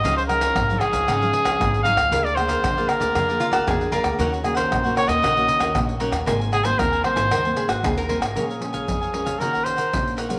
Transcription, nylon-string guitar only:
\new Staff \with { instrumentName = "Nylon-string guitar" } { \time 4/4 \key aes \mixolydian \tempo 4 = 115 << { <f aes ees'>16 r16 <f aes ees'>8 r16 <f aes ees'>4 <f aes ees'>8. <f aes ees'>16 r16 <f aes ees'>8 | <bes f' aes'>16 r16 <bes f' aes'>8. <bes f' aes'>4 <bes f' aes'>8. <bes f' aes'>8 <bes f' aes'>8 | <bes des' ges'>8 <bes des' ges'>8. <bes des' ges'>4 <bes des' ges'>8. <bes des' ges'>16 r16 <bes des' ges'>16 r16 | <ees bes c'>8. <ees bes c'>8. <ees bes c'>8 r16 <ees bes c'>8. <ees bes c'>8 <ees bes c'>16 r16 |
\key bes \minor <f aes des'>16 r16 <f aes des'>8. r16 <f aes des'>8 <bes des' ges'>8. r16 <bes des' ges'>8 r16 <aes des' f'>16 | } \\ { des4 aes,4 des4 aes,4 | d4 d4 d4 d4 | ees4 bes,4 ees4 bes,4 | aes,4 ees4 aes,4 ees4 |
bes,4 f,4 ees4 bes,4 | } >> }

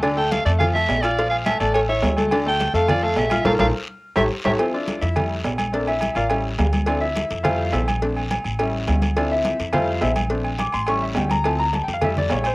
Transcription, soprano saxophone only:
\new Staff \with { instrumentName = "Soprano saxophone" } { \time 4/4 \key d \minor \tempo 4 = 210 r8 g''8 f''8 d''8 f''8 e''4 d''8~ | d''8 f''8 e''8 d''8 cis''8 cis''4 r8 | r8 g''4 f''8 d''8 f''8 e''4 | f''8 f''8 r4. e''8 r8 e''8 |
r1 | r1 | r1 | r1 |
r1 | r1 | r1 | }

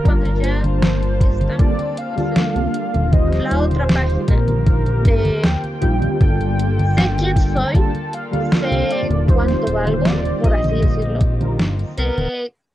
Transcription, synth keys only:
\new Staff \with { instrumentName = "Synth keys" } { \time 4/4 \key g \minor \tempo 4 = 78 <g bes d' f' bes'>2 <g bes d' f' a'>16 r8 <g bes d' f' a'>4~ <g bes d' f' a'>16 | <g c' ees' f' c''>2~ <g c' ees' f' c''>8. r8. <g c' ees' f' g'>8 | <g bes d' f' a'>2 <g bes d' f' a'>16 r8 <g bes d' f' a'>4~ <g bes d' f' a'>16 | <g c' ees' f' c''>2~ <g c' ees' f' c''>8. <g c' ees' f' bes'>16 r4 | }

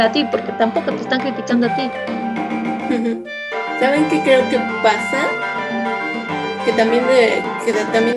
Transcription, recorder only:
\new Staff \with { instrumentName = "Recorder" } { \time 4/4 \key g \phrygian \tempo 4 = 207 r1 | r1 | r2. d''4 | \key c \minor f''4. g''4 g''4 f''8~ |
f''2. d''4 | f''4. g''4 g''4 f''8~ | f''2 r4 d''4 | }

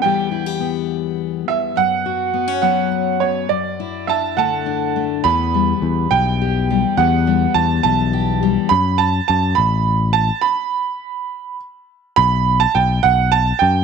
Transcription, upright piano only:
\new Staff \with { instrumentName = "Upright piano" } { \time 6/8 \key e \dorian \tempo 4. = 69 g''4 r4. e''8 | fis''4. fis''4 cis''8 | d''4 <e'' a''>8 <fis'' a''>4. | b''4. g''4. |
fis''4 a''8 a''4. | b''8 a''8 a''8 b''4 a''8 | b''2 r4 | b''8. a''16 g''8 fis''8 a''8 g''8 | }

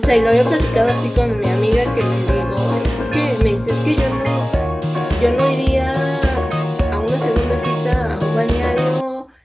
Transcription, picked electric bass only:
\new Staff \with { instrumentName = "Picked electric bass" } { \clef bass \time 4/4 \key bes \minor \tempo 4 = 106 bes,,8 bes,8 bes,,8 bes,8 bes,,8 bes,8 bes,,8 bes,8 | bes,,8 bes,8 bes,,8 bes,8 bes,,8 bes,8 bes,,8 bes,8 | ees,8 ees8 ees,8 ees8 ees,8 ees8 ees,8 ees8 | ees,8 ees8 ees,8 ees8 ees,8 ees8 ees,8 ees8 | }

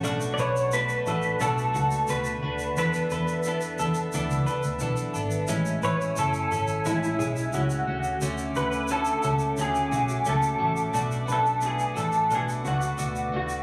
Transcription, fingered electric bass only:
\new Staff \with { instrumentName = "Fingered electric bass" } { \clef bass \time 4/4 \key d \lydian \tempo 4 = 88 b,,8 b,,4 a,,8 b,,8 cis,8 d,8 d,8 | e,8 e,4 e,8 d,16 cis,16 r16 d,16 b,,16 r16 gis,,8 | a,,8 a,,8 fis,,8 gis,,8 a,,8 b,,8 cis,8 d,8 | d,8 d,4 cis,8 d,8 b,,8 cis,8 a,,8 |
b,,8 b,,4 a,,8 b,,8 cis,8 d,8 d,8 | }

